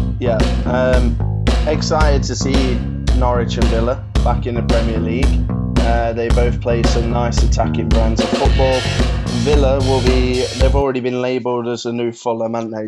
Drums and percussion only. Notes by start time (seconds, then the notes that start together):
0.40 kick, snare, closed hi-hat
0.93 kick, closed hi-hat
1.47 kick, snare, closed hi-hat
2.00 kick, closed hi-hat
2.54 kick, snare, closed hi-hat
3.07 kick, closed hi-hat
3.62 kick, snare, closed hi-hat
4.15 kick, closed hi-hat
4.69 kick, snare, closed hi-hat
5.23 kick, closed hi-hat
5.76 kick, snare, closed hi-hat
6.30 kick, closed hi-hat
6.84 kick, snare, closed hi-hat
7.37 kick, closed hi-hat
7.91 kick, snare
8.19 snare
8.32 snare
8.45 kick, crash
8.72 open hi-hat
8.99 kick, snare, closed hi-hat
9.26 open hi-hat
9.53 kick, closed hi-hat
9.80 open hi-hat
10.07 kick, snare, closed hi-hat
10.33 open hi-hat
10.60 kick, closed hi-hat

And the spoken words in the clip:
yeah. Um, excited to see Norwich and Villa back in the Premier League. Uh, they both play some nice attacking brands of football. Villa will be, they've already been labelled as a new Fulham, haven't they?